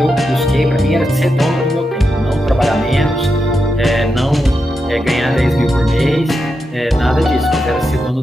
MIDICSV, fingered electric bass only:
0, 0, Header, 1, 3, 480
1, 0, Start_track
1, 0, Key_signature, -2, "minor"
1, 0, Tempo, 612870
1, 1574, Time_signature, 4, 2, 24, 8
1, 6356, End_track
2, 0, Start_track
2, 0, Title_t, "Fingered electric bass"
2, 0, Program_c, 0, 33
2, 0, Note_on_c, 0, 36, 96
2, 304, Note_off_c, 0, 36, 0
2, 374, Note_on_c, 0, 36, 83
2, 590, Note_off_c, 0, 36, 0
2, 613, Note_on_c, 0, 43, 88
2, 830, Note_off_c, 0, 43, 0
2, 852, Note_on_c, 0, 48, 79
2, 1499, Note_off_c, 0, 48, 0
2, 1574, Note_on_c, 0, 31, 88
2, 2220, Note_off_c, 0, 31, 0
2, 2290, Note_on_c, 0, 31, 92
2, 2409, Note_off_c, 0, 31, 0
2, 2532, Note_on_c, 0, 31, 91
2, 2748, Note_off_c, 0, 31, 0
2, 2768, Note_on_c, 0, 31, 92
2, 3491, Note_off_c, 0, 31, 0
2, 3491, Note_on_c, 0, 39, 97
2, 4139, Note_off_c, 0, 39, 0
2, 4211, Note_on_c, 0, 39, 80
2, 4427, Note_off_c, 0, 39, 0
2, 4445, Note_on_c, 0, 34, 87
2, 4664, Note_off_c, 0, 34, 0
2, 4688, Note_on_c, 0, 51, 77
2, 5338, Note_off_c, 0, 51, 0
2, 5411, Note_on_c, 0, 38, 86
2, 6060, Note_off_c, 0, 38, 0
2, 6129, Note_on_c, 0, 38, 96
2, 6249, Note_off_c, 0, 38, 0
2, 6356, End_track
3, 0, Start_track
3, 0, Title_t, "Muted fingered electric bass strokes"
3, 2421, Note_on_c, 9, 29, 34
3, 2499, Note_off_c, 9, 29, 0
3, 6266, Note_on_c, 9, 29, 36
3, 6344, Note_off_c, 9, 29, 0
3, 6356, End_track
0, 0, End_of_file